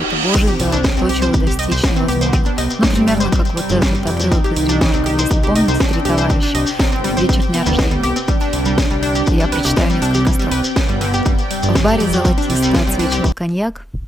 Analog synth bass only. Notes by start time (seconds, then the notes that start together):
0.60 C2
0.97 C2
1.34 C2
1.72 C2
2.08 C2
2.58 C2
2.96 G1
3.32 G1
3.70 G1
4.07 F2
4.56 C2
4.94 C2
5.31 C2
5.68 C2
6.05 C2
6.55 C2
6.92 G1
7.29 D2
7.67 D2
8.03 C2
8.53 C2
8.91 C2
9.27 C2
9.65 C2
10.02 C2
10.51 C2
10.89 G1
11.26 G1
11.63 G1
12.00 F2
12.50 C2
12.87 C2
13.24 C2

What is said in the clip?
Это Божий дар, то, чего достичь невозможно. Ну, примерно как вот этот вот отрывок из ремарка. Если помните, «Три товарища», вечер дня рождения. Я прочитаю несколько строк. В баре золотисто отсвечивал коньяк,